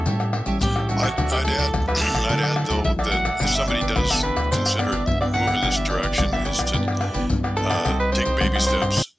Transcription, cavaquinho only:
0.06 0.32 G4 medium
0.06 0.33 A4 medium
0.06 0.33 C#5 medium
0.06 0.34 E5 medium
0.33 0.45 G4 soft
0.33 0.46 A4 soft
0.33 0.46 C#5 medium
0.33 0.47 E5 medium
0.47 0.56 G4 medium
0.47 0.56 A4 medium
0.47 0.57 C#5 medium
0.47 0.57 E5 medium
0.76 0.88 A4 soft
0.76 0.89 C#5 soft
0.76 0.89 E5 soft
0.88 1.02 G4 soft
0.88 1.02 A4 medium
0.88 1.02 C#5 medium
0.88 1.01 E5 medium
1.02 1.16 A4 medium
1.02 1.16 C#5 medium
1.02 1.16 E5 medium
1.17 1.43 F#4 medium
1.17 1.44 A4 medium
1.17 1.44 D5 medium
1.17 1.45 E5 medium
1.44 1.57 F#4 soft
1.44 1.58 A4 medium
1.44 1.58 D5 soft
1.44 1.58 E5 medium
1.58 1.68 F#4 medium
1.58 1.68 A4 medium
1.58 1.68 D5 medium
1.58 1.68 E5 medium
1.88 2.00 A4 soft
1.88 2.01 D5 soft
1.88 2.00 E5 soft
2.01 2.14 F#4 medium
2.01 2.14 A4 medium
2.01 2.14 D5 medium
2.01 2.13 E5 medium
2.14 2.28 A4 soft
2.14 2.28 D5 soft
2.14 2.27 E5 medium
2.30 2.55 F#4 medium
2.30 2.56 A4 medium
2.30 2.57 D5 medium
2.30 2.57 E5 medium
2.56 2.69 F#4 soft
2.56 2.70 A4 soft
2.56 2.70 D5 soft
2.56 2.70 E5 medium
2.70 2.79 F#4 medium
2.70 2.80 A4 medium
2.70 2.80 D5 medium
2.70 2.80 E5 medium
2.99 3.12 A4 soft
2.99 3.12 D5 soft
2.99 3.12 E5 soft
3.12 3.25 F#4 soft
3.12 3.25 A4 soft
3.12 3.25 D5 soft
3.12 3.24 E5 medium
3.25 3.39 A4 medium
3.25 3.39 D5 medium
3.25 3.38 E5 medium
3.40 3.66 D4 medium
3.40 3.66 G4 medium
3.40 3.67 B4 medium
3.40 3.67 E5 medium
3.67 3.79 D4 soft
3.67 3.79 G4 soft
3.67 3.80 B4 soft
3.67 3.80 E5 soft
3.80 3.90 D4 medium
3.80 3.90 G4 medium
3.80 3.91 B4 medium
3.80 3.91 E5 medium
4.09 4.22 G4 soft
4.09 4.23 B4 soft
4.09 4.22 E5 soft
4.23 4.36 D4 medium
4.23 4.36 G4 medium
4.23 4.35 B4 medium
4.23 4.35 E5 medium
4.36 4.50 G4 soft
4.36 4.50 B4 soft
4.36 4.49 E5 soft
4.51 4.77 D4 medium
4.51 4.78 G4 medium
4.51 4.78 B4 medium
4.51 4.79 E5 medium
4.78 4.90 D4 soft
4.78 4.90 G4 soft
4.78 4.91 B4 medium
4.78 4.91 E5 soft
4.92 5.01 D4 medium
4.92 5.01 G4 medium
4.92 5.02 B4 medium
4.92 5.02 E5 medium
5.21 5.33 G4 soft
5.21 5.33 B4 soft
5.21 5.34 E5 medium
5.33 5.47 D4 medium
5.33 5.47 G4 medium
5.33 5.46 B4 medium
5.33 5.45 E5 medium
5.47 5.61 G4 medium
5.47 5.61 B4 medium
5.47 5.61 E5 medium
5.61 5.88 E4 medium
5.61 5.89 G4 medium
5.61 5.90 B4 medium
5.61 5.90 D5 medium
5.89 6.01 E4 soft
5.89 6.02 G4 soft
5.89 6.02 B4 soft
5.89 6.02 D5 soft
6.02 6.12 E4 medium
6.02 6.13 G4 medium
6.02 6.13 B4 medium
6.02 6.13 D5 medium
6.32 6.44 G4 soft
6.32 6.45 B4 soft
6.32 6.45 D5 medium
6.44 6.58 E4 medium
6.44 6.59 G4 medium
6.44 6.58 B4 medium
6.44 6.57 D5 medium
6.58 6.72 G4 soft
6.58 6.72 B4 soft
6.58 6.72 D5 soft
6.73 6.99 E4 medium
6.73 7.00 G4 medium
6.73 7.01 B4 medium
6.73 7.01 D5 medium
7.00 7.12 E4 soft
7.00 7.13 G4 medium
7.00 7.13 B4 medium
7.00 7.14 D5 medium
7.13 7.24 E4 medium
7.13 7.24 G4 medium
7.13 7.24 B4 medium
7.13 7.24 D5 medium
7.43 7.55 G4 soft
7.43 7.56 B4 soft
7.43 7.56 D5 soft
7.56 7.69 E4 medium
7.56 7.70 G4 medium
7.56 7.69 B4 medium
7.56 7.68 D5 medium
7.69 7.84 G4 medium
7.69 7.84 B4 medium
7.69 7.83 D5 medium
7.84 8.10 D#4 medium
7.84 8.11 G4 medium
7.84 8.12 C5 medium
7.84 8.12 D#5 medium
8.11 8.24 D#4 soft
8.11 8.24 G4 soft
8.11 8.24 C5 medium
8.11 8.24 D#5 soft
8.25 8.35 D#4 medium
8.25 8.35 G4 medium
8.25 8.35 C5 medium
8.25 8.35 D#5 medium
8.54 8.66 G4 soft
8.54 8.67 C5 soft
8.54 8.68 D#5 medium
8.67 8.81 D#4 medium
8.67 8.81 G4 medium
8.67 8.80 C5 medium
8.67 8.79 D#5 medium
8.80 8.95 G4 soft
8.80 8.95 C5 soft
8.80 8.95 D#5 soft
8.95 9.02 D#4 medium
8.95 9.02 G4 medium
8.95 9.02 C5 medium
8.95 9.02 D#5 medium

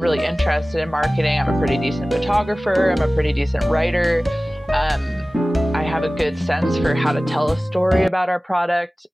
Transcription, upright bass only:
0.00 0.37 D#2 medium
0.38 1.01 D2 medium
1.03 1.66 C2 medium
1.68 2.31 B1 medium
2.33 2.95 D2 medium
2.96 3.59 C2 medium
3.61 4.24 A#1 loud
4.25 4.46 A1 medium
4.46 4.67 G1 medium
4.68 4.89 E1 medium
4.90 5.31 C#2 medium
5.33 muted upright bass stroke soft
5.54 6.17 D2 medium
6.19 6.82 F2 medium
6.83 7.46 C3 medium
7.48 8.08 G#2 medium

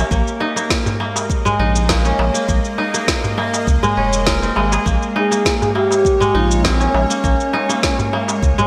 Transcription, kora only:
0.00 0.16 G#3 medium
0.00 0.11 A#3 medium
0.00 1.41 C#4 medium
0.00 0.40 D#4 loud
0.11 0.56 A#3 medium
0.41 1.59 D#4 loud
0.56 1.00 A#3 medium
1.00 1.89 A#3 medium
1.45 3.79 G#3 medium
1.59 2.78 D#4 loud
1.89 2.34 A#3 medium
2.05 3.79 C#4 medium
2.34 2.48 A#3 medium
2.49 2.94 A#3 medium
2.78 4.40 D#4 medium
2.94 3.37 A#3 medium
3.38 4.85 A#3 medium
3.83 4.55 G#3 medium
3.97 4.48 C#4 medium
4.27 5.54 A#4 medium
4.42 6.22 C4 medium
4.56 4.91 G#3 medium
4.72 6.09 G#4 medium
4.86 5.31 A#3 medium
5.16 6.34 D#4 medium
5.31 5.75 A#3 medium
5.75 6.64 A#3 medium
6.20 8.54 G#3 medium
6.35 7.53 D#4 loud
6.64 7.09 A#3 medium
6.80 8.54 C#4 medium
7.10 7.23 A#3 medium
7.24 7.69 A#3 medium
7.54 8.66 D#4 medium
7.69 8.13 A#3 medium
8.13 8.66 A#3 medium
8.58 8.66 G#3 medium

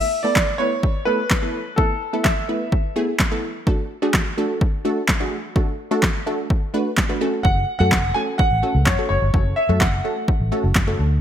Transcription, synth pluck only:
0.24 0.41 A3 medium
0.24 0.41 B3 medium
0.24 0.41 E4 medium
0.24 0.41 A4 medium
0.60 0.82 A3 medium
0.60 0.82 B3 medium
0.60 0.82 E4 medium
0.60 0.82 B4 medium
1.07 1.23 A3 medium
1.07 1.23 B3 medium
1.07 1.24 E4 medium
1.07 1.24 A4 medium
1.42 1.59 A3 medium
1.42 1.59 B3 medium
1.42 1.59 E4 medium
1.42 1.59 A4 medium
1.78 1.94 A3 medium
1.78 1.94 B3 medium
1.78 1.94 E4 medium
1.78 1.94 A4 medium
2.13 2.30 A3 medium
2.13 2.30 B3 medium
2.13 2.30 E4 medium
2.13 2.30 A4 medium
2.49 2.71 A3 medium
2.49 2.71 B3 medium
2.49 2.71 E4 medium
2.49 2.71 B4 medium
2.96 3.12 A3 medium
2.96 3.12 B3 medium
2.96 3.12 E4 medium
2.96 3.13 G#4 loud
3.31 3.48 A3 medium
3.31 3.48 B3 medium
3.31 3.48 E4 medium
3.31 3.48 A4 loud
3.67 3.83 A3 medium
3.67 3.83 D4 medium
3.67 3.83 F#4 medium
3.67 3.83 A4 loud
4.02 4.19 A3 medium
4.02 4.19 D4 medium
4.02 4.19 F#4 medium
4.02 4.19 G#4 loud
4.38 4.60 A3 medium
4.38 4.60 D4 medium
4.38 4.60 F#4 medium
4.38 4.60 A4 loud
4.85 5.01 A3 medium
4.85 5.01 D4 medium
4.85 5.01 F#4 medium
4.85 5.02 A4 loud
5.20 5.37 A3 medium
5.20 5.37 D4 medium
5.20 5.37 F#4 medium
5.20 5.37 G#4 medium
5.56 5.72 A3 medium
5.56 5.72 D4 medium
5.56 5.72 F#4 medium
5.56 5.72 A4 medium
5.91 6.08 A3 medium
5.91 6.08 D4 medium
5.91 6.08 F#4 medium
5.91 6.08 A4 loud
6.26 6.48 A3 medium
6.26 6.49 D4 medium
6.26 6.49 F#4 medium
6.26 6.49 A4 loud
6.74 6.90 A3 medium
6.74 6.90 D4 medium
6.74 6.90 F#4 medium
6.74 6.91 B4 loud
7.09 7.20 A3 medium
7.09 7.21 D4 medium
7.09 7.20 F#4 medium
7.09 7.21 B4 medium
7.21 7.68 A3 loud
7.21 7.68 C#4 medium
7.21 7.68 F#4 medium
7.21 7.69 A4 loud
7.80 7.97 A3 medium
7.80 7.97 C#4 medium
7.80 7.97 F#4 medium
7.80 7.97 A4 medium
8.15 8.37 A3 medium
8.15 8.38 C#4 medium
8.15 8.38 F#4 medium
8.15 8.38 A4 medium
8.63 8.79 A3 medium
8.63 8.79 C#4 medium
8.63 8.79 F#4 medium
8.63 8.79 A4 medium
8.98 9.15 A3 medium
8.98 9.15 C#4 medium
8.98 9.15 F#4 medium
8.98 9.15 A4 medium
9.33 9.50 A3 medium
9.33 9.50 C#4 medium
9.33 9.50 F#4 medium
9.33 9.50 A4 medium
9.69 9.85 A3 medium
9.69 9.86 C#4 medium
9.69 9.86 F#4 medium
9.69 9.86 A4 medium
10.04 10.26 A3 medium
10.04 10.27 C#4 medium
10.04 10.27 F#4 medium
10.04 10.27 A4 medium
10.52 10.68 A3 medium
10.52 10.68 C#4 medium
10.52 10.68 F#4 medium
10.52 10.68 A4 medium
10.87 11.04 A3 medium
10.87 11.04 C#4 medium
10.87 11.04 F#4 medium
10.87 11.04 A4 loud

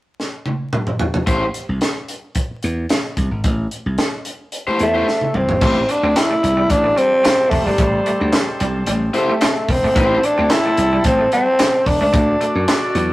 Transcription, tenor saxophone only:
4.83 5.38 A3 loud
5.37 5.92 C4 medium
5.90 6.19 D4 loud
6.17 6.72 E4 loud
6.70 6.99 D4 loud
6.98 7.52 C4 loud
7.50 7.67 A3 medium
7.65 8.47 G3 medium
9.17 9.72 A3 medium
9.71 10.26 C4 loud
10.25 10.53 D4 loud
10.51 11.05 E4 loud
11.06 11.30 C4 loud
11.33 11.88 C4 loud
11.86 12.01 D4 medium
12.01 12.78 D4 medium

